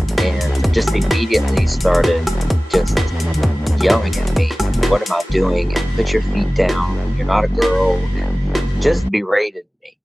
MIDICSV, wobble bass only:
0, 0, Header, 1, 2, 480
1, 0, Start_track
1, 0, Tempo, 465116
1, 1622, Time_signature, 4, 2, 24, 8
1, 9389, End_track
2, 0, Start_track
2, 0, Title_t, "Wobble bass"
2, 0, Program_c, 0, 39
2, 0, Note_on_c, 0, 32, 99
2, 168, Note_off_c, 0, 32, 0
2, 183, Note_on_c, 0, 37, 94
2, 408, Note_off_c, 0, 37, 0
2, 423, Note_on_c, 0, 37, 94
2, 648, Note_off_c, 0, 37, 0
2, 663, Note_on_c, 0, 32, 92
2, 1128, Note_off_c, 0, 32, 0
2, 1383, Note_on_c, 0, 37, 97
2, 1608, Note_off_c, 0, 37, 0
2, 1623, Note_on_c, 0, 28, 98
2, 1848, Note_off_c, 0, 28, 0
2, 1862, Note_on_c, 0, 28, 99
2, 2087, Note_off_c, 0, 28, 0
2, 2103, Note_on_c, 0, 40, 90
2, 2328, Note_off_c, 0, 40, 0
2, 2342, Note_on_c, 0, 28, 92
2, 2567, Note_off_c, 0, 28, 0
2, 2822, Note_on_c, 0, 28, 94
2, 2944, Note_off_c, 0, 28, 0
2, 2968, Note_on_c, 0, 31, 94
2, 3185, Note_off_c, 0, 31, 0
2, 3208, Note_on_c, 0, 40, 90
2, 3425, Note_off_c, 0, 40, 0
2, 3448, Note_on_c, 0, 38, 90
2, 3767, Note_off_c, 0, 38, 0
2, 3783, Note_on_c, 0, 38, 98
2, 4008, Note_off_c, 0, 38, 0
2, 4023, Note_on_c, 0, 40, 95
2, 4248, Note_off_c, 0, 40, 0
2, 4262, Note_on_c, 0, 28, 91
2, 4487, Note_off_c, 0, 28, 0
2, 4743, Note_on_c, 0, 31, 94
2, 4865, Note_off_c, 0, 31, 0
2, 4888, Note_on_c, 0, 28, 98
2, 5105, Note_off_c, 0, 28, 0
2, 5463, Note_on_c, 0, 30, 81
2, 9284, Note_off_c, 0, 30, 0
2, 9303, Note_on_c, 0, 35, 82
2, 9389, Note_off_c, 0, 35, 0
2, 9389, End_track
0, 0, End_of_file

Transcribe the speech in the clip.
and just immediately started just yelling at me and what am I doing? And put your feet down and you're not a girl and just berated me.